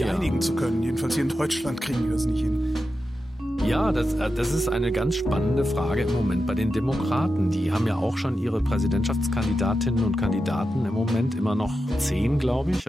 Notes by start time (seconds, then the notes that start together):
Already playing: B1 D#3 F#3 A3 C#4
0.24 E2 F#3 G#3 B3, brush sweep
0.28 C#4 E4
1.09 snare, hi-hat pedal
1.64 G#3 B3, muted upright bass stroke
1.91 B1, brush sweep, snare
1.96 D#4
2.75 snare, hi-hat pedal
3.40 C#4
3.58 G#1 F#3 A#3 B3 D#4, brush sweep, snare
3.67 D#4
4.25 F4
4.43 snare, hi-hat pedal
4.51 F#4
5.25 C#2 F3 G#3 B3 D#4, brush sweep
5.33 G#4
5.87 G#4
6.08 snare, hi-hat pedal
6.14 B3
6.71 C#4
6.87 F3 G#3
6.91 F#2 A#3, brush sweep, snare
6.98 C#4 D#4
7.75 snare, hi-hat pedal
7.81 C#4
8.58 C#2, brush sweep
8.66 A#3
9.41 snare, hi-hat pedal
9.48 A#3
9.96 snare
10.23 F#2 F3 G#3 C#4 A#4, brush sweep
10.29 G#3
10.88 A#3
11.07 snare, hi-hat pedal
11.13 B3
11.65 C#3
11.88 C#2 A#3 C#4 D#4, brush sweep, snare
11.98 C#4
12.72 snare, hi-hat pedal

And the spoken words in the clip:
ja. einigen zu können. Jedenfalls hier in Deutschland kriegen die das nicht hin. Ja, das, äh, das ist eine ganz spannende Frage im Moment bei den Demokraten. Die haben ja auch schon ihre Präsidentschaftskandidatinnen und Kandidaten im Moment, immer noch zehn, glaube ich,